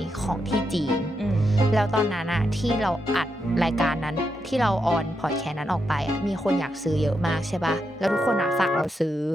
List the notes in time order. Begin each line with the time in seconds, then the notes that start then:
0.15 G1 G2
0.51 C4 A#4 E5
0.88 C4 A#4 E5
1.23 G#1 G#2
1.58 C4 G#4 F5
1.96 C4 G#4 F5
2.32 G#1 G#2
2.68 C4 G#4 F5
3.07 C4 G#4 F5
3.42 A#1 A#2
3.79 C#4 F4 C#5
4.16 C#4 F4 C#5
4.53 A1 A2
4.90 C#4 G4 E5
5.29 C#4 G4 E5
5.68 G#1 G#2
6.07 C#4 G#4 F5
6.48 C#4 G#4 F5
6.87 G#1 G#2
7.26 C4 G#4 D#5
7.67 C4 G#4 D#5
8.05 C#3 F4 A#4 C#6
8.40 G#4
8.76 F5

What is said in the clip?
ของที่จีนอืมแล้วตอนนั้นอะที่เราอัดรายการนั้น ที่เรา on พอดแคสต์นั้นออกไปอะมีคนอยากซื้อเยอะมากใช่ปะแล้วทุกคนอะฝากเราซื้อ